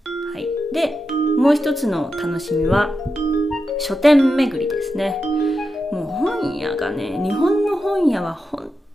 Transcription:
<<
  \new Staff \with { instrumentName = "Flute" } { \time 6/4 \key dis \minor \tempo 4 = 174 r1 ais''8 r4. | r1 ais''8 r4. | r1 gis''8 r4. | r1 gis''8 r4. | }
  \new Staff \with { instrumentName = "Marimba" } { \time 6/4 \key dis \minor r4 ais'8 gis'8 r8 eis''8 r8 gis'8 r8 cis''8 r8 eis''8 | r4 ais'8 gis'8 r8 eis''8 r8 gis'8 r8 cis''8 r8 eis''8 | r4 ais'8 gis'8 r8 fis''8 r8 gis'8 r8 dis''8 r8 fis''8 | r4 ais'8 gis'8 r8 fis''8 r8 gis'8 r8 dis''8 r8 fis''8 | }
  \new Staff \with { instrumentName = "Vibraphone" } { \time 6/4 \key dis \minor eis'8 r2 r8 dis'8 r2 r8 | eis'8 r2 r8 dis'8 r2 r8 | eis'8 r2 r8 dis'8 r2 r8 | eis'8 r2 r8 dis'8 r2 r8 | }
>>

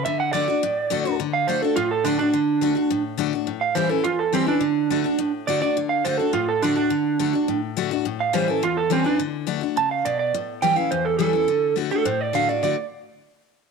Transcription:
<<
  \new Staff \with { instrumentName = "Clean electric guitar" } { \time 4/4 \key d \major \tempo 4 = 210 e''8 fis''8 d''2. | r8 f''8 c''8 a'8 f'8 a'8 d'8 d'8~ | d'2~ d'8 r4. | r8 f''8 c''8 a'8 f'8 a'8 c'8 d'8~ |
d'2~ d'8 r8 d''8 d''8 | r8 f''8 c''8 a'8 f'8 a'8 d'8 d'8~ | d'2~ d'8 r4. | r8 f''8 c''8 a'8 f'8 a'8 c'8 d'8 |
r2 a''8 f''8 d''8 d''8 | r4 g''8 f''8 c''8 a'8 a'4~ | a'4 r8 a'8 c''8 d''8 f''8 d''8 | d''8 r2. r8 | }
  \new Staff \with { instrumentName = "Steel-string acoustic guitar" } { \time 4/4 \key d \major << { r4 <d a d' fis'>8 <d' fis'>8 r4 <d a d' fis'>8 <d' fis'>8 | r4 <d a d' fis'>8 <d' fis'>8 r4 <d a d' fis'>8 <d' fis'>8 | r4 <d a d' fis'>8 <d' fis'>8 r4 <d a d' fis'>8 <d' fis'>8 | r4 <e g cis' e'>8 <cis' e'>8 r4 <e g cis' e'>8 <cis' e'>8 |
r4 <d a d' fis'>8 <d' fis'>8 r4 <d a d' fis'>8 <d' fis'>8 | r4 <d a d' fis'>8 <d' fis'>8 r4 <d a d' fis'>8 <d' fis'>8 | r4 <d a d' fis'>8 <d' fis'>8 r4 <d a d' fis'>8 <d' fis'>8 | r4 <e g cis' e'>8 <cis' e'>8 r4 <e g cis' e'>8 <cis' e'>8 |
r4 <d a d' fis'>8 <d' fis'>8 r2 | r4 <e g cis' e'>8 <cis' e'>8 r4 <e g cis' e'>8 <cis' e'>8 | r4 <d a d' fis'>8 <d' fis'>8 r4 <d a d' fis'>8 <d' fis'>8 | <d a d' fis'>8 r2. r8 | } \\ { d2 a,2 | d2 a,2 | d2 a,2 | a,2 e,2 |
d2 a,2 | d2 a,2 | d2 a,2 | a,2 e,2 |
d2 cis4 b,4 | a,2 e,2 | d2 a,2 | r1 | } >> }
>>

